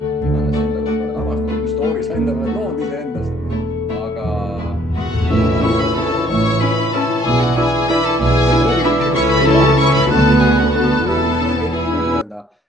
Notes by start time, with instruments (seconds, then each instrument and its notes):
Already playing: harp D3 D4 A4 F#5
0.07 harp D5
0.22 double bass section D2, cello section D2, harp D3
0.37 harp D4
0.53 viola section A3, violin section F#4 D5, harp A4
0.70 harp D5
0.86 viola section A3, violin section F#4 D5, harp F#5
1.02 harp D5
1.17 cello section D2, double bass section D2, harp D3
1.32 harp B3
1.48 viola section A3, violin section F4 B4, harp A4
1.65 harp B4
1.81 viola section A3, violin section F4 B4, harp F5
1.97 harp B4
2.13 double bass section D#2, cello section D#2, harp D#3
2.28 harp B3
2.45 viola section A3, violin section F#4 B4, harp A4
2.63 harp B4
2.81 viola section A3, violin section F#4 B4, harp F#5
2.97 harp B4
3.14 double bass section E1, cello section E2, harp E3
3.32 harp C#4
3.51 viola section A3, violin section E4 C#5, harp A4
3.70 harp C#5
3.89 viola section A3, violin section E4 C#5, harp E5
4.07 harp C#5
4.23 double bass section E1, timpani E2, cello section E2, harp E3
4.31 timpani E2
4.40 timpani E2, harp B3
4.48 timpani E2
4.56 timpani E2, viola section G#3, violin section E4 B4, harp G#4
4.65 timpani E2
4.73 timpani E2, harp B4
4.81 timpani E2
4.90 timpani E2
4.95 timpani E2, viola section G#3, violin section E4 F#4 B4 F#5, harp E5
5.06 timpani E2
5.12 timpani E2, harp A2 B4
5.16 harp A3
5.21 timpani E2, harp C#4
5.25 harp E4
5.29 double bass section A1, cello section A2, bassoon E3, clarinet E4, violin section E4 E5, cor anglais C#5, flute E6, tam-tam
5.62 bassoon E3, french horn section C#4 E4, viola section C#4 E4, clarinet E4, cor anglais C#5, violin section C#5 C#6, flute E6
5.79 violin section B4 B5
5.96 bassoon E3, french horn section C#4 E4, viola section C#4 E4, clarinet E4, violin section A4 A5, cor anglais C#5, flute E6
6.28 double bass section A1, cello section A2, bassoon E3, clarinet E4, violin section C#5 C#6, cor anglais C#5, flute E6
6.60 french horn section C#4 E4, viola section C#4 E4, violin section B4 B5
6.93 bassoon E3, viola section C#4 E4, french horn section C#4 E4, clarinet E4, violin section A4 A5, cor anglais C#5, flute E6
7.07 harp B2
7.12 harp D4
7.16 harp E4
7.24 double bass section B1, cello section B2, bassoon E3, clarinet E4, violin section G#4 G#5, cor anglais D5, flute E6
7.40 violin section F#4 F#5
7.56 bassoon E3, french horn section D4 E4, viola section D4 E4, clarinet E4, violin section G#4 G#5, cor anglais D5, flute E6
7.88 bassoon E3, french horn section D4 E4, viola section D4 E4, clarinet E4, violin section B4 B5, cor anglais D5, flute E6
8.04 violin section A4 A5
8.19 double bass section B1, cello section B2, bassoon E3, clarinet E4, violin section G#4 G#5, cor anglais D5, flute E6
8.52 viola section D4 E4, french horn section D4 E4
8.67 violin section F#4 F#5
8.83 bassoon E3, viola section D4 E4, french horn section D4 E4, violin section E4 E5, clarinet E4, cor anglais D5, flute E6
8.97 harp C#3, violin section A4 A5
9.02 harp C#4
9.06 harp E4
9.11 harp A4, violin section C#5
9.15 double bass section C#2, cello section C#2, bassoon E3, viola section C#4 E4, clarinet E4, cor anglais C#5, violin section C#6, flute E6
9.30 violin section B4 B5
9.46 bassoon E3, french horn section C#4 E4, viola section C#4 E4, clarinet E4, violin section A4 A5, cor anglais C#5, flute E6
9.77 bassoon E3, french horn section C#4 E4, viola section C#4 E4, clarinet E4, cor anglais C#5, violin section C#5 C#6, flute E6
9.91 harp D3, violin section B4 B5
9.96 harp B3
10.00 harp F#4
10.05 harp B4
10.09 cello section D2, double bass section D2, bassoon D3, clarinet B3, viola section B3 F#4, violin section A4 A5, cor anglais B4, flute F#6
10.40 french horn section B3 F#4, violin section G#4 G#5
10.57 violin section F#4 F#5
10.74 bassoon D3, clarinet B3, french horn section B3 F#4, viola section B3 F#4, violin section A4 A5, cor anglais B4, flute F#6
10.89 harp E3
10.94 harp B3
10.98 harp E4
11.02 clarinet E4, harp B4
11.06 double bass section E1, cello section E2, bassoon E3, viola section B3 E4, violin section A4 A5, cor anglais B4, flute E6
11.39 french horn section C#4
11.57 french horn section B3
11.73 bassoon E3, viola section B3 E4, french horn section E4, clarinet E4, violin section G#4 G#5, cor anglais B4, flute E6
11.91 french horn section D4
12.07 french horn section C#4